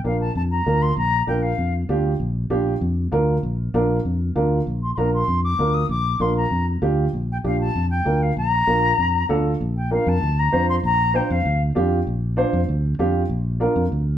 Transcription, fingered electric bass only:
0.05 A#1
0.35 F2
0.66 D2
0.97 A#1
1.28 A#1
1.58 F2
1.89 D2
2.20 A#1
2.50 A#1
2.81 F2
3.12 D2
3.43 A#1
3.74 A#1
4.05 F2
4.36 D2
4.67 A#1
4.98 A#1
5.28 F2
5.59 D2
5.89 A#1
6.20 A#1
6.51 F2
6.82 D2
7.13 A#1
7.44 A#1
7.75 F2
8.06 D2
8.37 A#1
8.67 A#1
8.98 F2
9.29 D2
9.61 A#1
10.07 F2
10.23 D2
10.53 F2
10.84 A#1
11.30 F2
11.45 D2
11.77 F2
12.07 A#1
12.53 F2
12.69 D2
12.99 F2
13.29 A#1
13.76 F2
13.92 D2

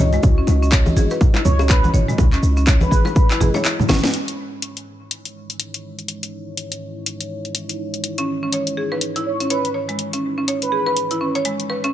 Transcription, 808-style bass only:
Already playing: C#2
0.24 C#2
0.48 C#2
0.96 G#1
1.45 C#2
1.94 G#1
2.18 C#2
2.43 C#2
2.92 G#1
3.40 G#1
3.89 G#1

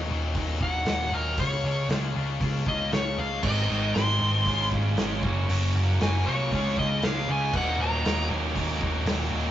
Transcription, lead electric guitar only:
0.63 F#5
1.14 A#4
1.39 C#5
2.68 D#5
2.93 C#5
3.19 F5
3.43 D#5
3.94 C6
6.02 G#5
6.26 C#5
6.79 D#5
7.04 F5
7.32 G#5
7.56 F#5
7.81 A#5

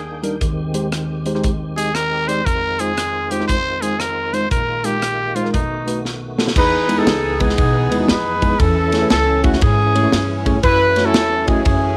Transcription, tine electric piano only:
Already playing: D#2 D#3
0.23 G3 D4 D#4 A#4
0.41 D#2 D#3
0.74 G#3 D#4 G4 C5
1.26 G#3 D#4 G4 C5
1.35 G#3 D#4 G4 C5
1.77 G#3 D#4 G4 D#5
2.28 G#3 D#4 G4 D5
2.47 F2
2.80 G#3 D#4 F4 C5
3.31 G#3 D#4 F4 C5
3.40 G#3 D#4 F4 C5
3.82 G#3 D#4 F4 C5
4.33 G#3 D#4 F4 C5
4.52 A#1 A#2
4.84 G#3 D#4 F4 A#4
5.36 G#3 D#4 F4 C5
5.45 G#3 D#4 F4 A#4
5.53 B1 B2
5.87 A3 D#4 F#4 B4
6.38 A3 D#4 F#4 A4
6.56 E3
6.88 G#3 B3 D#4 E4 B4
6.98 G#3 B3 D#4 E4 B4
7.40 G#3 B3 D#4 E4 B4
7.91 G#3 B3 D#4 E4 B4
8.00 G#3 B3 D#4 E4 F#4
8.42 G#3 B3 D#4 E4 G#4
8.60 E3
8.93 A3 C#4 E4 G#4 C#5
9.02 A3 C#4 E4 G#4 B4
9.43 A3 C#4 E4 G#4 E5
9.95 A3 C#4 E4 G#4 C#5
10.03 A3 C#4 E4 G#4 C#5
10.46 A3 C#4 E4 G#4 C#5
10.96 A3 C#4 E4 F#4 C#5
11.05 A3 C#4 E4 F#4 C#5
11.47 A3 C#4 E4 F#4 D#5

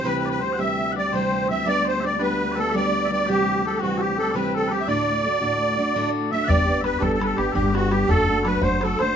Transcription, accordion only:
0.05 B4
0.18 B4
0.30 B4
0.41 C5
0.59 E5
0.98 D5
1.14 C5
1.50 E5
1.68 D5
1.88 C5
2.05 D5
2.22 B4
2.58 A4
2.76 D5
3.13 D5
3.29 G4
3.66 A4
3.77 G4
3.82 F#4
4.01 G4
4.18 A4
4.34 B4
4.55 A4
4.71 G4
4.80 E5
4.88 D5
6.32 E5
6.47 D5
6.84 B4
7.00 A4
7.13 A4
7.25 A4
7.37 G4
7.55 G4
7.75 F#4
7.91 G4
8.09 A4
8.46 B4
8.63 C5
8.83 A4
9.00 C5

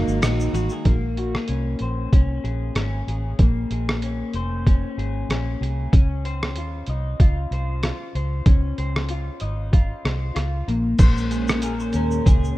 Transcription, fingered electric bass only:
0.08 G#1
0.22 A#1
0.53 A1
0.86 A#1
1.49 C2
1.80 A#1
2.13 C2
2.44 A#1
2.75 G#1
3.07 A1
3.39 A#1
3.71 A#1
4.34 F1
4.98 G#1
5.29 A#1
5.61 C2
5.93 C#2
6.56 D#2
6.88 C2
7.20 C#2
7.51 C2
8.15 C#2
8.46 C#2
8.78 C#2
9.41 G#1
10.05 C2
10.36 C#2
10.68 A#1
10.99 A#1
11.94 D#2
12.26 C#2

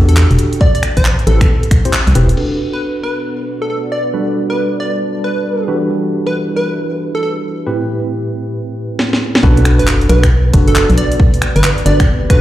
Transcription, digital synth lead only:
0.09 A4
0.17 A4
0.61 D5
0.75 D5
0.97 C5
1.27 A4
2.73 B4
3.03 B4
3.62 A4
3.70 A4
3.92 D5
4.50 B4
4.80 D5
5.24 B4
6.26 B4
6.56 B4
7.15 A4
7.23 A4
9.79 B4
10.09 B4
10.68 A4
10.76 A4
10.98 D5
11.56 B4
11.86 D5
12.30 B4

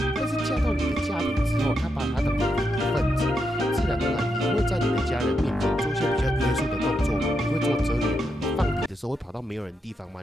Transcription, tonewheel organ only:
Already playing: G4
0.17 D#4
0.58 D4
2.18 D4
2.41 F4
2.58 G4
2.81 F4
2.91 F4
2.97 D#4
3.29 F4
3.60 G4
3.78 F4
5.78 G4
6.18 G4
6.59 D#4
7.01 D4
8.61 F4
8.82 A4

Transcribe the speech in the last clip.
但是嫁到你的家庭之后，她把她当成是一份子，自然而然你会在你的家。家人面前做一些比较约束的动作嘛？你会做遮掩嘛？你放屁的时候会跑到没有人地方吗？